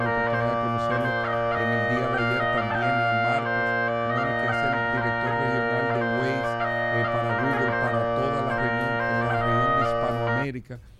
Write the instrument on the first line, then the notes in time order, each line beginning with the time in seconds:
bagpipes
Already playing: A#2 A#3
0.00 C5
0.06 A#4
0.27 D5
0.33 C5
0.41 D5
0.91 C5
0.97 D5
1.04 C5
1.24 D#5 F5
1.33 D5
1.51 D#5 F5
1.96 D5
2.13 G5
2.18 F5
2.40 D#5
2.57 D5 F5
2.71 G5 A5
2.82 F5
3.38 D5
3.45 C5
3.88 D5
4.10 D#5
4.17 F5
4.24 D#5
4.49 F5 G5
4.73 A#4
4.98 A#4 C5
5.27 G#4
5.31 A#4
5.90 F5
5.95 D5
6.01 C5
6.44 D5
6.60 F5
6.64 D#5
7.04 D5 F5
7.30 A#4
7.39 C5
7.44 A#4
7.53 G#4 A#4
7.69 C5 D5
7.87 D#5
7.93 D5
8.50 C5
8.58 A#4
9.00 C5
9.21 D5
9.30 F5 G5
9.41 D#5
9.81 D5 F5
10.27 A#4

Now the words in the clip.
la oportunidad de conocerlo en el día de ayer también, y a Marcos, que es el director regional de Waze eh, para Google, para toda la, reunión, la región de Hispanoamérica,